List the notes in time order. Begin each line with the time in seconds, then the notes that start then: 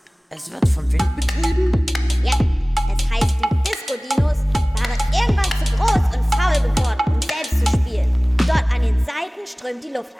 0.62 B1, kick
0.99 kick, closed hi-hat, low woodblock
1.22 closed hi-hat
1.29 A1, finger snap
1.44 closed hi-hat, low woodblock
1.51 B1
1.73 kick
1.88 closed hi-hat
1.95 finger snap
2.10 closed hi-hat
2.32 closed hi-hat, low woodblock
2.40 E1, kick
2.77 closed hi-hat, low woodblock
2.99 closed hi-hat
3.07 D1
3.21 kick, closed hi-hat, low woodblock
3.29 closed hi-hat
3.43 low woodblock
3.51 kick
3.66 closed hi-hat
3.73 finger snap
3.88 closed hi-hat
4.11 closed hi-hat, low woodblock
4.18 G1, kick
4.55 kick, closed hi-hat, low woodblock
4.77 closed hi-hat
4.84 E1, finger snap
5.00 closed hi-hat, low woodblock
5.07 G1
5.29 kick
5.44 closed hi-hat
5.51 finger snap
5.66 closed hi-hat
5.88 closed hi-hat, low woodblock
5.95 A1, kick
6.32 closed hi-hat, low woodblock
6.55 closed hi-hat
6.63 G1
6.77 kick, closed hi-hat, low woodblock
6.84 closed hi-hat
6.99 low woodblock
7.07 kick
7.22 closed hi-hat
7.29 finger snap
7.44 closed hi-hat
7.51 C#2
7.66 closed hi-hat, low woodblock
7.73 B1, kick
8.40 snare
8.55 kick